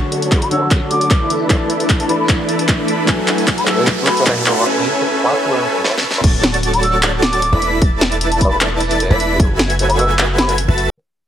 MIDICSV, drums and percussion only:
0, 0, Header, 1, 2, 480
1, 0, Start_track
1, 0, Tempo, 394737
1, 1826, Time_signature, 4, 2, 24, 8
1, 13257, End_track
2, 0, Start_track
2, 0, Title_t, "Drums"
2, 146, Note_on_c, 9, 42, 70
2, 268, Note_off_c, 9, 42, 0
2, 272, Note_on_c, 9, 42, 66
2, 385, Note_off_c, 9, 42, 0
2, 385, Note_on_c, 9, 36, 94
2, 385, Note_on_c, 9, 39, 51
2, 385, Note_on_c, 9, 42, 81
2, 506, Note_off_c, 9, 39, 0
2, 506, Note_off_c, 9, 42, 0
2, 507, Note_off_c, 9, 36, 0
2, 510, Note_on_c, 9, 42, 61
2, 623, Note_off_c, 9, 42, 0
2, 623, Note_on_c, 9, 42, 66
2, 744, Note_off_c, 9, 42, 0
2, 863, Note_on_c, 9, 39, 51
2, 863, Note_on_c, 9, 42, 80
2, 865, Note_on_c, 9, 36, 100
2, 985, Note_off_c, 9, 39, 0
2, 985, Note_off_c, 9, 42, 0
2, 986, Note_off_c, 9, 36, 0
2, 1103, Note_on_c, 9, 42, 70
2, 1225, Note_off_c, 9, 42, 0
2, 1231, Note_on_c, 9, 42, 66
2, 1344, Note_off_c, 9, 42, 0
2, 1344, Note_on_c, 9, 39, 57
2, 1344, Note_on_c, 9, 42, 85
2, 1345, Note_on_c, 9, 36, 98
2, 1466, Note_off_c, 9, 36, 0
2, 1466, Note_off_c, 9, 39, 0
2, 1466, Note_off_c, 9, 42, 0
2, 1584, Note_on_c, 9, 42, 68
2, 1705, Note_off_c, 9, 42, 0
2, 1824, Note_on_c, 9, 36, 98
2, 1824, Note_on_c, 9, 39, 58
2, 1824, Note_on_c, 9, 42, 81
2, 1945, Note_off_c, 9, 39, 0
2, 1945, Note_off_c, 9, 42, 0
2, 1946, Note_off_c, 9, 36, 0
2, 2064, Note_on_c, 9, 42, 70
2, 2186, Note_off_c, 9, 42, 0
2, 2191, Note_on_c, 9, 42, 68
2, 2304, Note_off_c, 9, 42, 0
2, 2304, Note_on_c, 9, 36, 97
2, 2304, Note_on_c, 9, 39, 62
2, 2304, Note_on_c, 9, 42, 84
2, 2426, Note_off_c, 9, 36, 0
2, 2426, Note_off_c, 9, 39, 0
2, 2426, Note_off_c, 9, 42, 0
2, 2431, Note_on_c, 9, 42, 64
2, 2544, Note_off_c, 9, 42, 0
2, 2544, Note_on_c, 9, 42, 70
2, 2666, Note_off_c, 9, 42, 0
2, 2784, Note_on_c, 9, 36, 99
2, 2784, Note_on_c, 9, 39, 67
2, 2784, Note_on_c, 9, 42, 82
2, 2906, Note_off_c, 9, 36, 0
2, 2906, Note_off_c, 9, 39, 0
2, 2906, Note_off_c, 9, 42, 0
2, 3023, Note_on_c, 9, 42, 71
2, 3145, Note_off_c, 9, 42, 0
2, 3151, Note_on_c, 9, 42, 68
2, 3264, Note_off_c, 9, 42, 0
2, 3264, Note_on_c, 9, 36, 100
2, 3264, Note_on_c, 9, 39, 73
2, 3264, Note_on_c, 9, 42, 85
2, 3386, Note_off_c, 9, 36, 0
2, 3386, Note_off_c, 9, 39, 0
2, 3386, Note_off_c, 9, 42, 0
2, 3505, Note_on_c, 9, 42, 70
2, 3627, Note_off_c, 9, 42, 0
2, 3744, Note_on_c, 9, 39, 74
2, 3744, Note_on_c, 9, 42, 82
2, 3745, Note_on_c, 9, 36, 96
2, 3866, Note_off_c, 9, 39, 0
2, 3866, Note_off_c, 9, 42, 0
2, 3867, Note_off_c, 9, 36, 0
2, 3986, Note_on_c, 9, 39, 77
2, 3986, Note_on_c, 9, 42, 68
2, 4107, Note_off_c, 9, 39, 0
2, 4107, Note_off_c, 9, 42, 0
2, 4112, Note_on_c, 9, 42, 67
2, 4225, Note_off_c, 9, 42, 0
2, 4225, Note_on_c, 9, 36, 100
2, 4225, Note_on_c, 9, 39, 80
2, 4225, Note_on_c, 9, 42, 82
2, 4347, Note_off_c, 9, 36, 0
2, 4347, Note_off_c, 9, 39, 0
2, 4347, Note_off_c, 9, 42, 0
2, 4352, Note_on_c, 9, 42, 64
2, 4466, Note_off_c, 9, 42, 0
2, 4466, Note_on_c, 9, 39, 78
2, 4466, Note_on_c, 9, 42, 67
2, 4587, Note_off_c, 9, 39, 0
2, 4587, Note_off_c, 9, 42, 0
2, 4704, Note_on_c, 9, 39, 80
2, 4704, Note_on_c, 9, 42, 81
2, 4705, Note_on_c, 9, 36, 101
2, 4826, Note_off_c, 9, 39, 0
2, 4826, Note_off_c, 9, 42, 0
2, 4827, Note_off_c, 9, 36, 0
2, 4944, Note_on_c, 9, 39, 88
2, 4944, Note_on_c, 9, 42, 69
2, 5065, Note_off_c, 9, 39, 0
2, 5065, Note_off_c, 9, 42, 0
2, 5071, Note_on_c, 9, 42, 67
2, 5184, Note_off_c, 9, 42, 0
2, 5184, Note_on_c, 9, 39, 91
2, 5184, Note_on_c, 9, 42, 87
2, 5186, Note_on_c, 9, 36, 99
2, 5306, Note_off_c, 9, 39, 0
2, 5306, Note_off_c, 9, 42, 0
2, 5308, Note_off_c, 9, 36, 0
2, 5424, Note_on_c, 9, 39, 90
2, 5424, Note_on_c, 9, 42, 69
2, 5546, Note_off_c, 9, 39, 0
2, 5546, Note_off_c, 9, 42, 0
2, 7106, Note_on_c, 9, 38, 73
2, 7228, Note_off_c, 9, 38, 0
2, 7266, Note_on_c, 9, 38, 83
2, 7388, Note_off_c, 9, 38, 0
2, 7426, Note_on_c, 9, 38, 98
2, 7547, Note_off_c, 9, 38, 0
2, 7586, Note_on_c, 9, 42, 85
2, 7586, Note_on_c, 9, 49, 103
2, 7587, Note_on_c, 9, 36, 122
2, 7707, Note_off_c, 9, 42, 0
2, 7707, Note_off_c, 9, 49, 0
2, 7708, Note_off_c, 9, 36, 0
2, 7825, Note_on_c, 9, 40, 87
2, 7825, Note_on_c, 9, 42, 70
2, 7946, Note_off_c, 9, 40, 0
2, 7946, Note_off_c, 9, 42, 0
2, 7952, Note_on_c, 9, 42, 71
2, 8065, Note_off_c, 9, 42, 0
2, 8065, Note_on_c, 9, 42, 86
2, 8186, Note_off_c, 9, 42, 0
2, 8190, Note_on_c, 9, 42, 66
2, 8305, Note_off_c, 9, 42, 0
2, 8305, Note_on_c, 9, 42, 71
2, 8426, Note_off_c, 9, 42, 0
2, 8544, Note_on_c, 9, 39, 122
2, 8544, Note_on_c, 9, 42, 83
2, 8666, Note_off_c, 9, 39, 0
2, 8666, Note_off_c, 9, 42, 0
2, 8785, Note_on_c, 9, 40, 88
2, 8785, Note_on_c, 9, 42, 72
2, 8906, Note_off_c, 9, 40, 0
2, 8906, Note_off_c, 9, 42, 0
2, 8911, Note_on_c, 9, 42, 68
2, 9026, Note_off_c, 9, 42, 0
2, 9026, Note_on_c, 9, 42, 86
2, 9147, Note_off_c, 9, 42, 0
2, 9265, Note_on_c, 9, 42, 71
2, 9387, Note_off_c, 9, 42, 0
2, 9505, Note_on_c, 9, 42, 85
2, 9506, Note_on_c, 9, 36, 125
2, 9626, Note_off_c, 9, 42, 0
2, 9628, Note_off_c, 9, 36, 0
2, 9744, Note_on_c, 9, 40, 84
2, 9744, Note_on_c, 9, 42, 72
2, 9866, Note_off_c, 9, 40, 0
2, 9866, Note_off_c, 9, 42, 0
2, 9871, Note_on_c, 9, 42, 71
2, 9985, Note_off_c, 9, 42, 0
2, 9985, Note_on_c, 9, 42, 85
2, 10106, Note_off_c, 9, 42, 0
2, 10112, Note_on_c, 9, 42, 65
2, 10225, Note_off_c, 9, 42, 0
2, 10225, Note_on_c, 9, 42, 72
2, 10226, Note_on_c, 9, 36, 64
2, 10347, Note_off_c, 9, 42, 0
2, 10348, Note_off_c, 9, 36, 0
2, 10467, Note_on_c, 9, 39, 122
2, 10467, Note_on_c, 9, 42, 84
2, 10588, Note_off_c, 9, 39, 0
2, 10588, Note_off_c, 9, 42, 0
2, 10706, Note_on_c, 9, 42, 71
2, 10828, Note_off_c, 9, 42, 0
2, 10832, Note_on_c, 9, 42, 68
2, 10947, Note_off_c, 9, 42, 0
2, 10947, Note_on_c, 9, 42, 88
2, 11069, Note_off_c, 9, 42, 0
2, 11187, Note_on_c, 9, 42, 70
2, 11308, Note_off_c, 9, 42, 0
2, 11426, Note_on_c, 9, 36, 126
2, 11428, Note_on_c, 9, 42, 80
2, 11548, Note_off_c, 9, 36, 0
2, 11550, Note_off_c, 9, 42, 0
2, 11666, Note_on_c, 9, 40, 79
2, 11666, Note_on_c, 9, 42, 70
2, 11788, Note_off_c, 9, 40, 0
2, 11788, Note_off_c, 9, 42, 0
2, 11793, Note_on_c, 9, 42, 70
2, 11907, Note_off_c, 9, 42, 0
2, 11907, Note_on_c, 9, 42, 84
2, 12029, Note_off_c, 9, 42, 0
2, 12034, Note_on_c, 9, 42, 65
2, 12147, Note_off_c, 9, 42, 0
2, 12147, Note_on_c, 9, 42, 69
2, 12269, Note_off_c, 9, 42, 0
2, 12387, Note_on_c, 9, 39, 127
2, 12387, Note_on_c, 9, 42, 82
2, 12509, Note_off_c, 9, 39, 0
2, 12509, Note_off_c, 9, 42, 0
2, 12627, Note_on_c, 9, 40, 82
2, 12627, Note_on_c, 9, 42, 71
2, 12749, Note_off_c, 9, 40, 0
2, 12749, Note_off_c, 9, 42, 0
2, 12753, Note_on_c, 9, 42, 67
2, 12867, Note_off_c, 9, 42, 0
2, 12867, Note_on_c, 9, 42, 86
2, 12988, Note_off_c, 9, 42, 0
2, 13106, Note_on_c, 9, 42, 68
2, 13228, Note_off_c, 9, 42, 0
2, 13257, End_track
0, 0, End_of_file